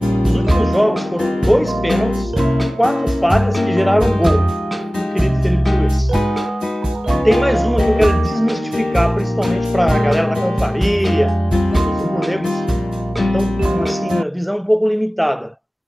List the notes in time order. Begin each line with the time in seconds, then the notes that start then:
Already playing: A#1 A#2 G3 C#4 D#4 F4 G4 C#5 F5 G5 D#6
0.02 closed hi-hat, shaker
0.25 kick, closed hi-hat, shaker
0.45 D#2 D#3 G4 D#5, kick, cross-stick, closed hi-hat
0.49 G3 C4 F4 F5 C6, shaker
0.72 closed hi-hat, shaker
0.96 cross-stick, closed hi-hat
1.19 G3 C4 F4, closed hi-hat, shaker
1.43 A#1 A#2, kick, closed hi-hat, shaker
1.65 G4 D#5 F5 C6, closed hi-hat, shaker
1.89 G3 C4 F4, cross-stick, closed hi-hat, shaker
2.13 closed hi-hat, shaker
2.33 C2 C3 A#4 C#5 E5, kick, closed hi-hat, shaker
2.37 A#3 C#4 E4 C6
2.60 cross-stick, closed hi-hat, shaker
2.83 A#3 C#4 E4, closed hi-hat, shaker
3.07 E5, kick, closed hi-hat, shaker
3.30 G2 G3 G5, kick, closed hi-hat, shaker
3.53 A#3 C#4 E4, cross-stick, closed hi-hat, shaker
3.77 C6, closed hi-hat
4.01 G#3 D#4 G4, kick, closed hi-hat, shaker
4.22 F2 F3 F5 G5, kick, cross-stick, closed hi-hat, shaker
4.27 D#6
4.48 closed hi-hat, shaker
4.71 cross-stick, closed hi-hat
4.94 G#3 D#4 G4, closed hi-hat, shaker
5.17 C2 C3, kick, closed hi-hat, shaker
5.42 closed hi-hat, shaker
5.65 G#3 D#4 G4, cross-stick, closed hi-hat
5.89 closed hi-hat, shaker
6.09 B4 F#5 G#5, kick, closed hi-hat, shaker
6.13 G#2 G#3 D#4 F#4 B4 D#6
6.36 cross-stick, closed hi-hat, shaker
6.61 D#4 F#4 B4, closed hi-hat, shaker
6.82 B5, kick, closed hi-hat, shaker
6.95 A#5
7.04 C#2 C#3 B4 D#5 F5 G#5, kick, closed hi-hat, shaker
7.09 B3 D#4 F4 C#6
7.30 B3 D#4 F4 G5, cross-stick, closed hi-hat, shaker
7.55 F5, closed hi-hat
7.78 A#3 D4 G4 D#5, kick, closed hi-hat, shaker
7.98 D#2 D#4 A#4 G5, shaker
8.02 D#3 D6, kick, cross-stick, closed hi-hat
8.25 closed hi-hat, shaker
8.48 cross-stick, closed hi-hat
8.72 A#3 D4 G4, closed hi-hat, shaker
8.95 A#1 A#2, kick, closed hi-hat, shaker
9.18 closed hi-hat, shaker
9.42 A#3 D4 G4, cross-stick, closed hi-hat, shaker
9.65 closed hi-hat, shaker
9.88 A#1 A#2 G#3 D4 G4 D5 G5 C6, kick, closed hi-hat, shaker
10.11 cross-stick, closed hi-hat, shaker
10.35 G#3 D4 G4, closed hi-hat, shaker
10.58 kick, closed hi-hat, shaker
10.81 F2 F3, kick, closed hi-hat, shaker
11.04 G#3 D4 G4 F5, cross-stick, closed hi-hat, shaker
11.28 G#5, closed hi-hat
11.51 G3 C4 F4, kick, closed hi-hat, shaker
11.71 D#2 D#3 G4 D#5 F5, kick, cross-stick, closed hi-hat, shaker
11.77 C6
11.98 closed hi-hat, shaker
12.22 cross-stick, closed hi-hat
12.44 G3 C4 F4, closed hi-hat, shaker
12.68 A#1 A#2, kick, closed hi-hat, shaker
12.92 closed hi-hat, shaker
13.16 G3 C4 F4, cross-stick, closed hi-hat
13.39 closed hi-hat, shaker
13.59 D#2 D#3 G4 D#5 F5, kick, closed hi-hat, shaker
13.65 C6
13.86 cross-stick, closed hi-hat, shaker
14.09 G3 C4 F4, closed hi-hat, shaker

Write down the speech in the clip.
Nos últimos jogos foram dois pênaltis e quatro falhas que geraram gol do querido Felipe Luiz. E tem mais uma que eu quero desmistificar, principalmente para a galera da confraria, os rubro-negros que estão com assim a visão um pouco limitada.